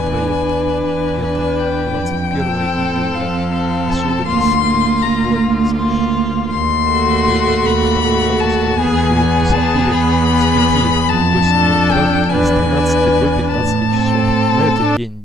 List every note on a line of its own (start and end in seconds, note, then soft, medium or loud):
0.00 0.71 E2 soft
0.00 0.83 G#5 medium
0.06 1.22 D4 soft
0.06 1.21 B4 soft
0.84 1.85 E2 soft
0.84 1.61 G#5 medium
1.23 1.97 D4 soft
1.23 1.97 B4 soft
1.59 3.16 G5 medium
1.97 3.00 F2 soft
2.36 3.50 C4 soft
2.36 3.50 A4 soft
3.13 4.13 F2 soft
3.13 3.91 F5 medium
3.53 4.26 C4 soft
3.53 4.26 A4 soft
3.90 4.26 A5 medium
4.26 5.26 D2 soft
4.26 4.62 A#3 soft
4.26 4.64 F4 soft
4.26 5.03 C6 medium
4.63 5.74 A#3 soft
4.63 5.75 F4 soft
5.02 5.39 A#5 medium
5.38 6.38 D2 soft
5.75 6.50 A#3 soft
5.75 6.50 F4 soft
6.52 7.52 D#2 medium
6.52 7.67 C6 medium
6.89 8.01 A3 medium
6.89 8.02 F#4 soft
7.65 8.65 D#2 medium
7.65 8.41 B5 medium
8.04 8.77 A3 medium
8.04 8.77 F#4 soft
8.40 8.78 A5 medium
8.77 9.80 E2 medium
8.77 9.16 B3 medium
8.77 9.17 G#4 medium
8.77 9.55 G#5 medium
9.17 10.30 B3 medium
9.17 10.31 G#4 medium
9.54 9.92 A5 medium
9.93 10.97 E2 medium
9.93 11.11 B5 medium
10.32 11.09 B3 medium
10.32 11.09 G#4 medium
11.09 12.16 F2 medium
11.09 11.92 A5 loud
11.49 12.28 D4 medium
11.49 12.30 A4 medium
11.91 12.31 G5 medium
12.29 13.38 E2 medium
12.29 12.69 D4 soft
12.29 12.70 B4 soft
12.29 13.51 G#5 medium
12.70 13.51 D4 soft
12.70 13.52 B4 soft
13.52 14.64 A2 medium
13.52 14.97 A5 medium
13.94 14.69 C4 medium
13.94 14.97 A4 soft
14.79 14.97 A2 medium
14.79 14.97 D4 medium